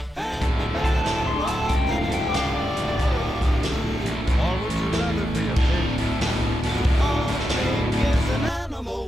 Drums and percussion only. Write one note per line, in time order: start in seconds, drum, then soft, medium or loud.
0.42 kick medium
0.42 closed hi-hat medium
0.84 kick medium
0.84 closed hi-hat medium
1.06 snare medium
1.06 closed hi-hat medium
1.47 closed hi-hat medium
1.69 kick medium
1.69 closed hi-hat medium
2.12 closed hi-hat medium
2.34 snare medium
2.34 closed hi-hat medium
2.77 closed hi-hat medium
2.99 kick medium
2.99 closed hi-hat medium
3.41 kick medium
3.41 closed hi-hat medium
3.63 snare medium
3.63 closed hi-hat medium
4.06 closed hi-hat medium
4.27 kick loud
4.27 closed hi-hat medium
4.70 closed hi-hat medium
4.93 snare loud
4.93 closed hi-hat medium
5.35 closed hi-hat medium
5.56 kick loud
5.56 crash loud
5.98 open hi-hat medium
6.21 snare loud
6.21 open hi-hat medium
6.63 open hi-hat medium
6.84 kick loud
6.84 open hi-hat medium
7.28 open hi-hat medium
7.40 snare soft
7.49 snare loud
7.49 open hi-hat medium
7.92 open hi-hat medium
8.03 kick medium
8.13 kick medium
8.13 open hi-hat medium